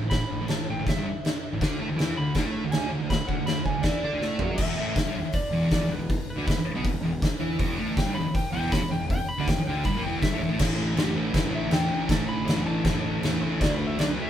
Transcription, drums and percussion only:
0.10 kick loud
0.10 snare loud
0.10 crash medium
0.48 snare loud
0.48 crash medium
0.87 kick loud
0.87 snare loud
0.87 crash medium
1.25 snare loud
1.25 crash medium
1.61 kick loud
1.61 snare loud
1.61 crash medium
1.99 snare loud
1.99 crash medium
2.35 kick loud
2.35 snare loud
2.35 crash medium
2.72 snare loud
2.72 crash medium
3.10 kick loud
3.10 snare loud
3.10 crash medium
3.29 kick medium
3.47 snare loud
3.47 crash medium
3.66 kick medium
3.83 kick loud
3.83 snare loud
3.83 crash medium
4.22 snare medium
4.39 floor tom medium
4.58 kick loud
4.58 crash loud
4.96 kick loud
4.96 snare loud
4.96 open hi-hat medium
5.33 kick loud
5.33 open hi-hat medium
5.71 kick loud
5.71 snare loud
5.71 open hi-hat medium
6.10 kick loud
6.10 open hi-hat medium
6.48 kick loud
6.48 snare loud
6.48 open hi-hat medium
6.84 kick loud
6.84 open hi-hat medium
7.22 kick loud
7.22 snare loud
7.22 open hi-hat medium
7.59 kick loud
7.59 open hi-hat medium
7.97 kick loud
7.97 snare loud
7.97 open hi-hat medium
8.35 kick loud
8.35 open hi-hat medium
8.72 kick loud
8.72 snare loud
8.72 open hi-hat medium
9.10 kick loud
9.10 open hi-hat medium
9.48 kick loud
9.48 snare loud
9.48 open hi-hat medium
9.84 kick loud
9.84 open hi-hat medium
10.22 kick loud
10.22 snare loud
10.22 open hi-hat medium
10.59 kick loud
10.59 snare loud
10.59 crash loud
10.59 crash medium
10.97 snare loud
10.97 crash medium
11.34 kick loud
11.34 snare loud
11.34 crash medium
11.71 snare loud
11.71 crash medium
12.09 kick loud
12.09 snare loud
12.09 crash medium
12.48 snare loud
12.48 crash medium
12.85 kick loud
12.85 snare loud
12.85 crash medium
13.23 snare loud
13.23 crash medium
13.61 kick loud
13.61 snare loud
13.61 crash medium
13.99 snare loud
13.99 crash medium

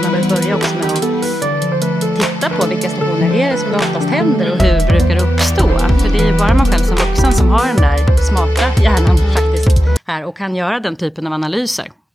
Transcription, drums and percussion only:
0.03 closed hi-hat medium
0.23 closed hi-hat soft
0.29 closed hi-hat medium
0.36 closed hi-hat medium
0.42 closed hi-hat medium
0.63 clap loud
0.63 closed hi-hat medium
0.82 closed hi-hat soft
0.89 closed hi-hat medium
0.96 closed hi-hat medium
1.02 closed hi-hat medium
1.22 open hi-hat medium
1.42 closed hi-hat medium
1.62 closed hi-hat medium
1.82 closed hi-hat medium
2.01 closed hi-hat medium
2.21 clap loud
2.21 closed hi-hat medium
2.41 closed hi-hat medium
2.61 closed hi-hat medium
2.81 closed hi-hat medium
3.80 clap loud
4.60 kick loud
4.60 closed hi-hat medium
4.80 closed hi-hat medium
4.90 kick loud
5.00 closed hi-hat medium
5.19 closed hi-hat medium
5.39 clap loud
5.39 closed hi-hat medium
5.59 kick medium
5.59 closed hi-hat medium
5.79 closed hi-hat medium
5.89 kick loud
5.99 closed hi-hat medium
6.19 closed hi-hat medium
6.39 closed hi-hat medium
6.49 kick loud
6.59 closed hi-hat soft
6.65 closed hi-hat medium
6.72 closed hi-hat medium
6.78 closed hi-hat medium
6.98 clap loud
6.98 closed hi-hat medium
7.18 kick medium
7.18 closed hi-hat soft
7.25 closed hi-hat medium
7.31 closed hi-hat medium
7.38 kick loud
7.38 closed hi-hat medium
7.58 open hi-hat medium
7.78 kick loud
7.78 closed hi-hat medium
7.98 closed hi-hat medium
8.08 kick loud
8.17 closed hi-hat medium
8.37 closed hi-hat medium
8.57 clap loud
8.57 closed hi-hat medium
8.77 kick medium
8.77 closed hi-hat medium
8.97 closed hi-hat medium
9.07 kick loud
9.17 closed hi-hat medium
9.37 closed hi-hat medium
9.57 closed hi-hat soft
9.63 kick medium
9.63 closed hi-hat medium
9.70 closed hi-hat medium
9.76 closed hi-hat medium

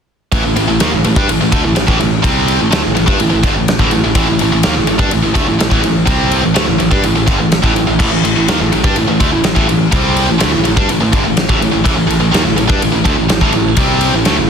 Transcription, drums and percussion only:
0.32 kick loud
0.32 ride loud
0.56 ride medium
0.80 snare loud
0.80 ride medium
1.04 ride medium
1.16 kick loud
1.29 ride loud
1.52 kick loud
1.52 ride medium
1.76 snare loud
1.76 ride loud
1.88 kick loud
1.88 snare soft
2.00 ride medium
2.24 kick loud
2.24 ride loud
2.48 ride medium
2.72 snare loud
2.72 ride medium
2.97 ride medium
3.08 kick loud
3.20 ride medium
3.44 kick loud
3.44 snare soft
3.44 ride medium
3.68 snare loud
3.68 ride medium
3.79 kick loud
3.91 ride medium
4.15 kick loud
4.15 ride loud
4.39 ride medium
4.63 snare loud
4.63 ride medium
4.87 ride medium
4.99 kick loud
5.11 ride loud
5.35 kick loud
5.35 snare soft
5.35 ride medium
5.60 snare loud
5.60 ride loud
5.71 kick loud
5.71 snare soft
5.84 ride medium
6.07 kick loud
6.07 ride loud
6.32 ride medium
6.56 snare loud
6.56 ride medium
6.80 ride medium
6.91 kick loud
7.04 ride medium
7.28 kick loud
7.28 snare soft
7.28 ride medium
7.52 snare loud
7.52 ride medium
7.64 kick loud
7.64 snare soft
7.76 ride medium
8.00 kick loud
8.00 crash loud
8.25 ride medium
8.48 snare loud
8.48 ride loud
8.72 ride medium
8.84 kick loud
8.96 ride medium
9.20 kick loud
9.20 ride medium
9.44 snare loud
9.44 ride loud
9.56 kick loud
9.69 ride medium
9.92 kick loud
9.92 ride loud
10.17 ride medium
10.40 snare loud
10.40 ride loud
10.65 ride medium
10.77 kick loud
10.89 ride medium
11.13 kick loud
11.13 ride medium
11.37 snare loud
11.37 ride medium
11.49 kick loud
11.49 snare soft
11.62 ride medium
11.86 kick loud
11.86 ride loud
12.10 ride medium
12.34 snare loud
12.34 ride medium
12.58 ride medium
12.70 kick loud
12.82 ride medium
13.05 kick loud
13.05 ride medium
13.29 snare loud
13.29 ride medium
13.41 kick loud
13.53 ride medium
13.77 kick loud
13.77 ride loud
14.01 ride medium
14.25 snare loud
14.25 ride loud

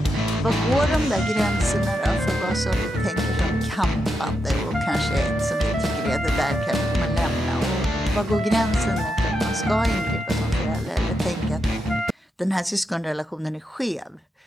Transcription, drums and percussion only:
0.05 kick loud
0.05 ride medium
0.28 ride medium
0.51 snare medium
0.72 mid tom medium
0.84 floor tom medium
0.94 kick loud
0.94 crash medium
1.39 snare loud
1.39 open hi-hat medium
1.61 kick loud
1.83 open hi-hat medium
2.06 kick loud
2.27 snare loud
2.27 open hi-hat medium
2.73 kick loud
2.73 open hi-hat medium
3.17 snare loud
3.17 open hi-hat soft
3.39 kick loud
3.61 open hi-hat soft
3.84 kick loud
4.06 snare loud
4.06 open hi-hat medium
4.50 kick loud
4.50 open hi-hat soft
4.94 snare loud
4.94 open hi-hat soft
5.17 kick loud
5.39 open hi-hat medium
5.61 kick loud
5.83 snare loud
5.83 open hi-hat medium
6.28 kick loud
6.28 open hi-hat medium
6.73 snare loud
6.73 open hi-hat medium
6.95 kick medium
7.17 kick loud
7.17 open hi-hat medium
7.62 snare loud
7.62 open hi-hat medium
7.84 kick medium
8.06 kick loud
8.06 open hi-hat soft
8.52 snare medium
8.52 open hi-hat soft
8.74 kick loud
8.96 open hi-hat medium
9.18 kick loud
9.40 snare loud
9.40 open hi-hat medium
9.85 kick medium
9.85 open hi-hat medium
10.30 snare loud
10.30 open hi-hat medium
10.52 kick loud
10.75 open hi-hat medium
10.97 kick loud
11.19 snare loud
11.19 open hi-hat medium
11.64 kick loud
11.64 open hi-hat medium

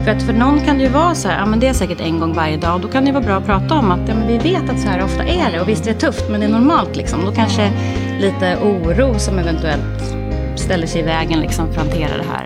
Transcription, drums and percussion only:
0.27 ride soft
0.56 ride medium
0.85 snare medium
0.85 ride medium
1.15 ride soft
1.45 ride soft
1.74 kick medium
1.74 ride medium
2.04 ride soft
2.33 ride medium
2.63 snare medium
2.63 ride medium
2.93 ride soft
3.22 ride soft
3.52 kick medium
3.52 ride medium
3.81 ride soft
4.11 ride soft
4.40 snare medium
4.40 ride medium
4.70 ride soft
5.00 ride soft
5.29 kick medium
5.29 ride medium
5.58 ride soft
5.88 ride soft
6.18 snare medium
6.18 ride medium
6.48 ride soft
6.77 ride soft
7.07 kick medium
7.07 ride medium
7.36 ride medium
7.66 ride medium
7.95 snare medium
7.95 ride medium
8.25 ride medium
8.55 ride soft
8.84 kick medium
8.84 ride medium
9.13 ride medium
9.43 ride medium
9.72 snare medium
9.72 ride medium
10.02 ride soft
10.31 ride soft
10.60 kick medium
10.60 ride medium
10.90 ride soft
11.19 ride medium
11.48 snare soft
11.78 snare medium
11.93 snare medium
12.07 snare medium
12.22 snare medium

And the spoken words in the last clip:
För att för någon kan det ju vara så här, ja men det är säkert en gång varje dag. Och då kan det ju vara bra att prata om att ja, men vi vet att så här ofta är det. Och visst är det tufft, men det är normalt liksom. Då kanske lite oro som eventuellt ställer sig i vägen liksom för att hantera det här.